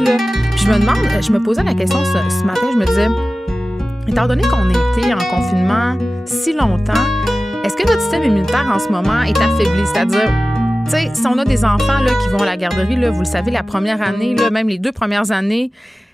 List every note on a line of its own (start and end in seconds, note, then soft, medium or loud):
0.05 0.35 A#3 soft
0.05 0.18 G#4 medium
0.19 0.26 G4 medium
0.28 0.32 G4 soft
0.33 1.15 A#1 medium
0.33 0.66 D#3 soft
0.33 0.41 G4 soft
0.43 0.49 G4 soft
0.52 0.57 G4 soft
0.59 0.64 G4 soft
0.65 0.96 A#3 soft
0.65 0.71 G4 soft
0.73 0.79 G4 soft
0.81 0.87 G4 soft
0.89 0.94 G4 soft
0.95 1.26 D#3 soft
0.95 1.01 G4 soft
1.03 1.08 G4 soft
1.10 1.15 G4 soft
1.27 1.57 A#3 soft
1.57 2.40 F#2 medium
1.57 2.21 F#3 medium
1.89 2.20 C#4 soft
1.89 2.49 C#5 medium
2.22 2.52 F#3 soft
2.53 2.83 C#4 soft
2.53 2.86 B4 medium
2.84 3.25 C#2 medium
2.84 3.15 F#3 soft
2.84 3.77 A#4 medium
3.17 3.47 C#4 soft
3.48 3.77 G#1 medium
3.48 3.79 F#3 soft
3.79 4.08 A#1 medium
3.79 4.10 C#4 soft
4.11 4.93 B1 medium
4.11 4.41 B3 medium
4.42 4.72 B3 soft
4.42 4.74 C#5 medium
4.73 5.04 B3 soft
4.73 5.03 B4 medium
5.03 5.36 B3 soft
5.03 5.08 G#4 medium
5.20 6.25 F#4 medium
5.37 6.17 F#2 medium
5.37 5.67 B3 soft
5.69 5.98 B3 soft
6.00 6.29 B3 soft
6.31 6.60 B3 soft
6.61 7.41 G#1 medium
6.61 7.22 G#3 medium
6.92 7.22 D#4 soft
6.92 7.25 C#5 medium
7.23 7.52 G#3 medium
7.23 7.87 B4 medium
7.53 7.83 D#4 soft
7.84 8.63 D#2 medium
7.84 8.13 G#3 soft
7.84 8.47 A#4 medium
8.15 8.43 D#4 soft
8.44 8.73 G#3 medium
8.48 8.88 B4 medium
8.74 9.04 D#4 medium
9.04 9.85 D#2 medium
9.04 9.63 D#3 medium
9.35 9.65 A#3 soft
9.35 9.64 C#5 medium
9.64 9.94 D#3 soft
9.64 9.93 B4 medium
9.95 10.25 A#3 soft
9.95 10.00 G#4 medium
10.13 11.13 G4 medium
10.26 11.05 A#1 medium
10.26 10.55 D#3 soft
10.55 10.85 A#3 soft
10.86 11.15 D#3 soft
11.17 11.45 A#3 soft
11.46 12.28 G#1 medium
11.46 12.06 G#3 medium
11.78 12.07 D#4 soft
11.78 12.08 C#5 medium
12.07 12.37 G#3 soft
12.07 12.38 B4 medium
12.39 12.70 D#4 soft
12.39 12.47 A#4 medium
12.71 13.58 D#2 medium
12.71 13.03 G#3 soft
12.71 13.67 G#4 medium
13.05 13.37 D#4 soft
13.38 13.71 G#3 soft
13.73 14.04 D#4 soft
14.06 14.51 G#3 medium
14.37 14.51 D#4 soft
14.37 14.51 C#5 medium